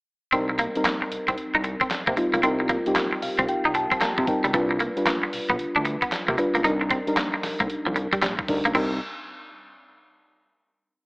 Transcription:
0.32 analog synth bass C2, fm electric piano G3 C4 D#4 A#4, clean electric guitar C4, kick, closed hi-hat
0.49 muted clean electric guitar stroke
0.59 clean electric guitar A#3, closed hi-hat
0.75 fm electric piano G3 C4 D#4 A#4, closed hi-hat
0.85 clean electric guitar A#3, snare, clap, closed hi-hat
1.02 muted clean electric guitar stroke
1.12 analog synth bass C2, closed hi-hat
1.28 analog synth bass C2, clean electric guitar C4, kick, closed hi-hat
1.38 analog synth bass C2, closed hi-hat
1.55 analog synth bass C2, clean electric guitar D#4
1.64 muted clean electric guitar stroke, closed hi-hat
1.81 clean electric guitar C4, kick, closed hi-hat
1.91 snare, clap, closed hi-hat
2.07 analog synth bass C3, clean electric guitar A#3, kick
2.17 fm electric piano G3 C4 D#4 F4, muted clean electric guitar stroke, closed hi-hat
2.34 analog synth bass C#2, clean electric guitar A#3, closed hi-hat
2.43 analog synth bass C2, fm electric piano G3 C4 D#4 A#4, clean electric guitar C4, closed hi-hat
2.60 muted clean electric guitar stroke
2.69 clean electric guitar A#3, kick, closed hi-hat
2.86 fm electric piano G3 C4 D#4 G4, closed hi-hat
2.96 clean electric guitar A#3, snare, clap, closed hi-hat
3.13 muted clean electric guitar stroke
3.22 analog synth bass C2, fm electric piano F5, open hi-hat
3.39 analog synth bass C2, clean electric guitar C4, kick, closed hi-hat
3.49 analog synth bass C2, fm electric piano G5, closed hi-hat
3.65 analog synth bass C2, clean electric guitar D#4
3.75 fm electric piano A5, muted clean electric guitar stroke, closed hi-hat
3.92 clean electric guitar C4, kick, closed hi-hat
4.01 clean electric guitar A#3, fm electric piano A#5, snare, clap, closed hi-hat
4.18 analog synth bass C3, muted clean electric guitar stroke, kick
4.27 fm electric piano G3 C4 D#4 A#4 G5, kick, closed hi-hat
4.44 analog synth bass C#2, clean electric guitar G3, closed hi-hat
4.53 analog synth bass C2, fm electric piano G3 D4 F4 B4, clean electric guitar G3, kick, closed hi-hat
4.71 muted clean electric guitar stroke
4.80 clean electric guitar A#3, closed hi-hat
4.97 fm electric piano G3 D4 F4 B4, closed hi-hat
5.07 clean electric guitar A#3, snare, clap, closed hi-hat
5.23 muted clean electric guitar stroke
5.33 analog synth bass B1, open hi-hat
5.50 analog synth bass B1, clean electric guitar B3, kick, closed hi-hat
5.59 analog synth bass D2, closed hi-hat
5.76 analog synth bass D2, clean electric guitar D4
5.85 muted clean electric guitar stroke, closed hi-hat
6.02 clean electric guitar B3, kick, closed hi-hat
6.12 snare, clap, closed hi-hat
6.28 analog synth bass C3, clean electric guitar A#3, kick
6.38 fm electric piano G3 D4 F4 B4, muted clean electric guitar stroke, closed hi-hat
6.55 analog synth bass C#2, clean electric guitar A#3, closed hi-hat
6.64 analog synth bass C2, fm electric piano G3 D4 D#4 A#4, clean electric guitar D#4, closed hi-hat
6.81 muted clean electric guitar stroke
6.90 clean electric guitar C4, kick, closed hi-hat
7.07 fm electric piano G3 D4 D#4 A#4, closed hi-hat
7.17 clean electric guitar A#3, snare, clap, closed hi-hat
7.34 muted clean electric guitar stroke
7.43 analog synth bass C2, snare, open hi-hat
7.60 analog synth bass C2, clean electric guitar A#3, kick, closed hi-hat
7.70 analog synth bass C2, closed hi-hat
7.86 analog synth bass C2, clean electric guitar F3
7.96 muted clean electric guitar stroke, closed hi-hat
8.13 clean electric guitar G3, kick, closed hi-hat
8.22 analog synth bass A#1, clean electric guitar G3, snare, clap, closed hi-hat
8.39 muted clean electric guitar stroke, kick
8.48 analog synth bass D2, fm electric piano G3 D4 D#4 A#4, kick, open hi-hat
8.65 analog synth bass C#2, clean electric guitar A#3, closed hi-hat
8.75 analog synth bass C2, fm electric piano G3 C4 D#4 A#4, clean electric guitar C4, kick, crash

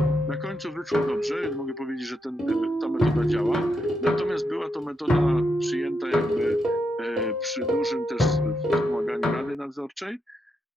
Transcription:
Already playing: felt piano C5
0.91 felt piano G#4, darbuka tek, frame drum
1.43 felt piano G4
2.39 felt piano C#4
2.48 felt piano E4, darbuka ka
2.99 felt piano F4, darbuka dum, frame drum
3.07 felt piano F4
3.16 felt piano F4
3.22 felt piano F4
3.30 felt piano F4
3.37 felt piano F4
3.45 felt piano F4
3.53 felt piano F4, darbuka tek, frame drum
3.61 felt piano F4
3.77 felt piano G4
3.83 felt piano G#4
3.89 felt piano G4
4.03 felt piano G#4, darbuka tek, frame drum
5.08 felt piano F4, frame drum, darbuka dum
6.12 felt piano G#4, darbuka tek, frame drum
6.20 felt piano G#4
6.29 felt piano G#4
6.37 felt piano G#4
6.43 felt piano G#4
6.50 felt piano G#4
6.65 felt piano A#4
7.16 felt piano C5
7.61 felt piano C5
7.68 felt piano A#4, darbuka ka
8.20 felt piano C5, darbuka dum, frame drum
8.64 felt piano A#4
8.70 felt piano G#4, darbuka tek, frame drum
9.23 darbuka tek, frame drum

